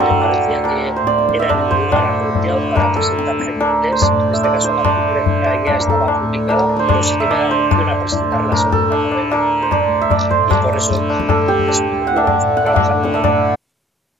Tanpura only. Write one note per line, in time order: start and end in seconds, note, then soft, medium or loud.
0.00 0.46 D2 medium
0.00 1.01 A2 medium
0.00 1.55 D3 medium
0.46 3.55 D2 medium
1.02 1.93 A2 medium
1.55 2.48 D3 medium
1.93 4.10 A2 medium
2.48 3.01 D3 medium
3.01 4.62 D3 medium
3.55 5.69 D2 medium
4.10 6.22 A2 medium
4.62 5.15 D3 medium
5.15 6.75 D3 medium
5.69 7.80 D2 medium
6.22 8.32 A2 medium
6.75 7.27 D3 medium
7.27 8.83 D3 medium
7.80 9.86 D2 medium
8.32 10.37 A2 medium
8.83 9.34 D3 medium
9.34 10.90 D3 medium
9.87 11.91 D2 medium
10.37 12.40 A2 medium
10.90 11.41 D3 medium
11.41 12.91 D3 medium
11.92 13.56 D2 medium
12.40 13.25 A2 medium
12.91 13.56 D3 medium
13.25 13.56 A2 medium